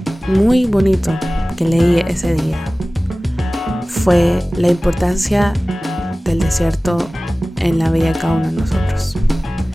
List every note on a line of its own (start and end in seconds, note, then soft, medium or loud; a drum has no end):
0.06 0.17 E3 medium
0.06 muted upright bass stroke soft
0.06 muted clean electric guitar stroke soft
0.06 snare loud
0.06 closed hi-hat loud
0.06 tambourine medium
0.06 muted conga soft
0.21 0.44 B1 medium
0.21 0.36 E4 medium
0.21 0.37 A4 medium
0.21 0.37 C#5 medium
0.21 0.38 G#5 medium
0.21 muted clean electric guitar stroke soft
0.21 closed hi-hat soft
0.35 muted clean electric guitar stroke soft
0.35 kick medium
0.35 snare soft
0.35 closed hi-hat medium
0.35 tambourine soft
0.35 low conga medium
0.50 0.60 F#3 medium
0.50 muted clean electric guitar stroke soft
0.50 closed hi-hat medium
0.50 high conga medium
0.64 0.76 C#2 medium
0.64 muted clean electric guitar stroke soft
0.64 closed hi-hat loud
0.64 tambourine soft
0.64 muted conga soft
0.80 0.89 A3 medium
0.80 muted clean electric guitar stroke soft
0.80 kick loud
0.80 closed hi-hat soft
0.93 1.05 F#2 loud
0.93 muted clean electric guitar stroke soft
0.93 kick medium
0.93 snare soft
0.93 closed hi-hat medium
0.93 tambourine soft
0.93 high conga medium
1.08 1.17 F#3 medium
1.08 1.21 E4 medium
1.08 1.21 A4 medium
1.08 1.22 C#5 medium
1.08 1.23 F#5 medium
1.08 closed hi-hat medium
1.21 1.33 E3 medium
1.21 1.48 E4 medium
1.21 1.49 A4 medium
1.21 1.49 C#5 medium
1.21 1.49 F#5 medium
1.21 snare loud
1.21 closed hi-hat medium
1.21 tambourine loud
1.21 muted conga soft
1.37 1.48 F#2 medium
1.37 snare soft
1.37 low conga medium
1.50 muted clean electric guitar stroke soft
1.50 open hi-hat medium
1.50 tambourine soft
1.50 high conga medium
1.66 1.77 C2 medium
1.66 1.75 F#3 medium
1.66 muted clean electric guitar stroke soft
1.66 closed hi-hat medium
1.79 2.15 B1 loud
1.79 1.90 B3 loud
1.79 1.90 D4 medium
1.79 1.90 G#4 medium
1.79 1.91 C5 medium
1.79 1.91 F5 medium
1.79 kick loud
1.79 closed hi-hat medium
1.79 tambourine medium
1.79 low conga medium
1.90 2.06 D#4 medium
1.90 2.06 A4 medium
1.90 2.06 C#5 medium
1.90 2.07 F#5 medium
1.94 closed hi-hat soft
1.94 muted conga soft
2.08 muted clean electric guitar stroke soft
2.08 closed hi-hat medium
2.08 tambourine medium
2.08 high conga medium
2.23 2.34 C#2 medium
2.23 2.33 B3 medium
2.23 muted clean electric guitar stroke soft
2.23 snare soft
2.23 closed hi-hat medium
2.36 2.47 D#3 medium
2.36 muted upright bass stroke soft
2.36 muted clean electric guitar stroke soft
2.36 snare loud
2.36 closed hi-hat loud
2.36 tambourine medium
2.36 muted conga soft
2.51 2.75 D#2 medium
2.51 2.65 D#4 medium
2.51 2.65 A4 medium
2.51 2.66 C#5 medium
2.51 2.66 G#5 medium
2.51 muted clean electric guitar stroke soft
2.51 closed hi-hat soft
2.51 muted conga soft
2.66 muted clean electric guitar stroke soft
2.66 kick medium
2.66 closed hi-hat medium
2.66 tambourine soft
2.66 low conga medium
2.80 2.90 F#3 medium
2.80 muted clean electric guitar stroke soft
2.80 closed hi-hat medium
2.80 high conga medium
2.95 3.08 F#2 loud
2.95 muted clean electric guitar stroke soft
2.95 kick medium
2.95 closed hi-hat medium
2.95 tambourine soft
3.10 3.20 A3 medium
3.10 muted clean electric guitar stroke soft
3.10 closed hi-hat soft
3.10 muted conga soft
3.24 3.37 B2 medium
3.24 muted clean electric guitar stroke soft
3.24 kick medium
3.24 closed hi-hat medium
3.24 high conga medium
3.38 3.48 F#3 medium
3.38 3.51 D#4 medium
3.38 3.52 A4 medium
3.38 3.52 C#5 medium
3.38 3.53 F#5 medium
3.38 kick loud
3.38 snare soft
3.38 closed hi-hat medium
3.52 3.79 D#4 medium
3.52 3.80 A4 medium
3.52 3.80 C#5 loud
3.52 3.80 F#5 loud
3.52 snare loud
3.52 closed hi-hat medium
3.52 tambourine loud
3.52 muted conga soft
3.67 3.79 B2 medium
3.67 3.77 A3 medium
3.67 closed hi-hat soft
3.67 low conga medium
3.82 muted clean electric guitar stroke soft
3.82 open hi-hat medium
3.82 tambourine soft
3.82 high conga medium
3.96 4.08 G1 medium
3.96 4.06 A3 medium
3.96 muted clean electric guitar stroke soft
3.96 kick loud
3.96 snare soft
3.96 closed hi-hat medium
4.09 4.46 F#1 medium
4.09 4.20 F#3 loud
4.09 4.36 E4 medium
4.09 4.37 A4 medium
4.09 4.37 C#5 medium
4.09 4.37 F#5 medium
4.09 kick loud
4.09 closed hi-hat medium
4.09 tambourine medium
4.09 low conga medium
4.25 closed hi-hat soft
4.25 muted conga soft
4.38 muted clean electric guitar stroke soft
4.38 closed hi-hat medium
4.38 tambourine medium
4.52 4.65 A1 medium
4.52 4.63 F#3 medium
4.52 muted clean electric guitar stroke soft
4.52 snare soft
4.52 closed hi-hat medium
4.65 4.77 E3 medium
4.65 muted upright bass stroke soft
4.65 muted clean electric guitar stroke soft
4.65 snare loud
4.65 closed hi-hat loud
4.65 tambourine medium
4.82 5.06 B1 medium
4.82 4.96 E4 medium
4.82 4.96 A4 medium
4.82 4.96 C#5 medium
4.82 4.98 G#5 medium
4.82 muted clean electric guitar stroke soft
4.82 closed hi-hat soft
4.82 muted conga soft
4.97 muted clean electric guitar stroke soft
4.97 kick medium
4.97 snare soft
4.97 closed hi-hat medium
4.97 tambourine soft
4.97 low conga medium
5.11 5.21 F#3 medium
5.11 muted clean electric guitar stroke medium
5.11 closed hi-hat medium
5.11 high conga medium
5.25 5.38 C#2 loud
5.25 muted clean electric guitar stroke soft
5.25 closed hi-hat medium
5.25 tambourine soft
5.40 5.50 A3 medium
5.40 muted clean electric guitar stroke medium
5.40 kick loud
5.40 closed hi-hat soft
5.40 muted conga soft
5.54 5.67 F#2 medium
5.54 muted clean electric guitar stroke soft
5.54 kick medium
5.54 snare soft
5.54 closed hi-hat medium
5.54 high conga medium
5.68 5.79 F#3 medium
5.68 5.80 E4 medium
5.68 5.82 A4 medium
5.68 5.82 C#5 medium
5.68 5.83 F#5 medium
5.68 closed hi-hat medium
5.81 5.93 E3 medium
5.81 6.09 E4 medium
5.81 6.10 A4 medium
5.81 6.10 C#5 medium
5.81 6.10 F#5 medium
5.81 snare medium
5.81 closed hi-hat medium
5.81 tambourine loud
5.81 muted conga soft
5.98 6.09 F#2 medium
5.98 snare soft
5.98 muted conga soft
5.98 low conga medium
6.11 muted clean electric guitar stroke soft
6.11 open hi-hat medium
6.11 tambourine soft
6.11 high conga medium
6.26 6.38 G1 medium
6.26 6.36 F#3 medium
6.26 muted clean electric guitar stroke soft
6.26 closed hi-hat medium
6.40 6.77 F#1 medium
6.40 6.51 F#3 medium
6.40 6.68 E4 medium
6.40 6.68 A4 medium
6.40 6.69 C#5 medium
6.40 6.69 F#5 medium
6.40 kick loud
6.40 closed hi-hat medium
6.40 tambourine medium
6.40 muted conga soft
6.40 low conga medium
6.58 closed hi-hat soft
6.69 muted clean electric guitar stroke soft
6.69 closed hi-hat medium
6.69 tambourine medium
6.85 6.96 A1 medium
6.85 6.94 F#3 medium
6.85 muted clean electric guitar stroke soft
6.85 snare soft
6.85 closed hi-hat medium
6.98 7.09 E3 medium
6.98 muted upright bass stroke soft
6.98 muted clean electric guitar stroke soft
6.98 snare loud
6.98 closed hi-hat loud
6.98 tambourine medium
7.13 7.37 B1 loud
7.13 7.27 E4 medium
7.13 7.27 A4 medium
7.13 7.28 C#5 medium
7.13 7.29 G#5 medium
7.13 muted clean electric guitar stroke soft
7.13 closed hi-hat soft
7.13 muted conga soft
7.27 muted clean electric guitar stroke soft
7.27 kick medium
7.27 closed hi-hat medium
7.27 tambourine soft
7.27 low conga medium
7.42 7.52 F#3 medium
7.42 muted clean electric guitar stroke soft
7.42 closed hi-hat medium
7.42 high conga medium
7.56 7.69 C#2 loud
7.56 muted clean electric guitar stroke soft
7.56 kick loud
7.56 closed hi-hat medium
7.56 muted conga soft
7.71 7.81 A3 medium
7.71 muted clean electric guitar stroke medium
7.71 closed hi-hat soft
7.71 muted conga soft
7.84 7.98 F#2 medium
7.84 muted clean electric guitar stroke soft
7.84 kick medium
7.84 closed hi-hat medium
7.84 high conga medium
7.99 8.09 F#3 medium
7.99 8.14 E4 medium
7.99 8.14 A4 medium
7.99 8.15 C#5 medium
7.99 8.16 F#5 medium
7.99 kick medium
7.99 snare soft
7.99 closed hi-hat soft
8.13 8.42 E4 medium
8.13 8.42 A4 medium
8.13 8.42 C#5 medium
8.13 8.42 F#5 loud
8.13 snare loud
8.13 closed hi-hat medium
8.13 tambourine loud
8.13 muted conga soft
8.28 8.40 F#2 medium
8.28 8.38 A3 medium
8.28 low conga medium
8.43 muted clean electric guitar stroke soft
8.43 open hi-hat medium
8.43 tambourine soft
8.43 high conga medium
8.57 8.69 G1 medium
8.57 8.67 A3 medium
8.57 muted clean electric guitar stroke soft
8.57 kick medium
8.57 snare soft
8.57 closed hi-hat medium
8.71 9.07 F#1 loud
8.71 8.82 F#3 loud
8.71 8.99 E4 medium
8.71 8.99 A4 medium
8.71 9.00 C#5 medium
8.71 9.00 F#5 loud
8.71 kick loud
8.71 closed hi-hat medium
8.71 tambourine medium
8.71 low conga medium
8.87 closed hi-hat soft
8.87 muted conga soft
9.01 muted clean electric guitar stroke soft
9.01 closed hi-hat medium
9.01 tambourine medium
9.15 9.27 A1 medium
9.15 9.25 F#3 medium
9.15 muted clean electric guitar stroke soft
9.15 snare soft
9.15 closed hi-hat medium
9.29 9.40 E3 medium
9.29 muted upright bass stroke soft
9.29 muted clean electric guitar stroke soft
9.29 snare loud
9.29 closed hi-hat loud
9.29 tambourine medium
9.44 9.68 B1 medium
9.44 9.57 E4 medium
9.44 9.57 A4 medium
9.44 9.58 C#5 medium
9.44 9.59 G#5 medium
9.44 muted clean electric guitar stroke soft
9.44 closed hi-hat soft
9.44 muted conga soft
9.58 muted clean electric guitar stroke soft
9.58 kick medium
9.58 snare soft
9.58 closed hi-hat medium
9.58 tambourine soft
9.58 low conga medium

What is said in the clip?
muy bonito que leí ese día fue la importancia del desierto en la vida de cada uno de nosotros.